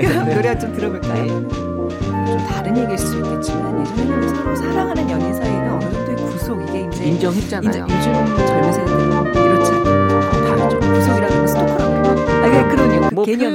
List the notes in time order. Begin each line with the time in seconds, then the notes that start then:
0.05 A#2 F4 A#4 D5, concert bass drum, snare, crash
0.19 G5
0.29 F3 A#3 F4, snare
0.41 snare
0.53 F2 D4 F5, concert bass drum
0.67 D#5
0.78 F3 A#3 F4, snare
1.02 A#2 D5, concert bass drum, snare
1.15 snare
1.27 F3 A#3 F4 C5, snare
1.51 F2 D5, concert bass drum, snare
1.77 F3 A#3 F4
1.89 D#5, snare
2.01 G2 A#3 G4 A#4 D5, concert bass drum, snare
2.12 A5
2.25 G3 A#3 A#4, snare
2.37 snare
2.49 D2 D4 G5, concert bass drum
2.63 F5
2.74 G3 A#3 A#4, snare
2.98 D#2 D#4 D#5, concert bass drum, snare
3.11 snare
3.23 G3 A#3 G4 D5, snare
3.47 A#1 G4, concert bass drum, snare
3.71 G3 A#3 G4 A4
3.84 snare
3.96 E2 C#4 G4 A#4, concert bass drum, snare, crash
4.09 C#5
4.21 G3 A#3 E4, snare
4.34 snare
4.45 E2 C5, concert bass drum
4.58 A#4
4.70 G3 A#3 E4, snare
4.94 F2 C4 F4 A4 D#5, concert bass drum, snare
5.07 snare
5.19 F3 C4 D#4 G4, snare
5.43 C2 A4, concert bass drum, snare
5.68 F3 C4 D#4
5.80 C5, snare
5.92 A#1 D4 F4 C5 D5, concert bass drum, snare
6.16 F3 A#3 D4, snare
6.29 snare
6.41 F2 D4 A#4, concert bass drum
6.54 G4
6.66 F3 A#3 D4, snare
6.90 A#1 F4, concert bass drum, snare
7.04 D#4
7.16 F3 A#3 D4
7.39 F2 D4, concert bass drum, snare
7.63 F3 A#3 C4 D4 A#4
7.89 D2 F4 A4 D5, concert bass drum, snare, crash
8.13 F3 A3 D4, snare
8.25 D5, snare
8.37 A1 G4 C5, concert bass drum, snare
8.62 F3 A3 D4, snare
8.86 D2 F4 D5, concert bass drum, snare
8.98 snare
9.10 F3 A3 D4, snare
9.25 D#5
9.35 A1 F4 D5, concert bass drum, snare
9.59 F3 A3 D4, snare
9.71 snare
9.84 G2 D4 G4 A#4 D5, concert bass drum, snare
10.08 G3 A#3 D4, snare
10.20 snare
10.32 D2 A#3, concert bass drum, snare
10.57 G3 A#3 D4 C5, snare
10.81 G2 D4 G4 A#4, concert bass drum, snare
10.93 snare
11.05 G3 A#3 D4, snare
11.29 D2, concert bass drum, snare
11.54 G3 A#3 D4 A4, snare
11.66 snare
11.78 D#2 G4 C5, concert bass drum, snare, crash
12.03 G3 C4 G4, snare
12.15 C5, snare
12.27 D#2 G4 A#4 C5, concert bass drum, snare
12.51 G3 C4 G4, snare
12.75 D#2 D#4 G4 C5, concert bass drum, snare
12.89 snare
13.00 G3 C4 G4, snare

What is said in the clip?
그럼 노래 좀 들어볼까요? 네. 네. 뭐 좀 다른 얘기일 수 있겠지만 예전에는 왜 서로 사랑하는 연인 사이에는 어느 정도의 구속 이게 이제 인정했잖아요. 이제 요즘 젊은 세대들은 이렇지 않다면서요. 어, 다르죠. 구속이라 사실. 그러면 스토커라 그러고. 아, 아, 그러니까 그럼요. 그러요. 그 뭐 개념이.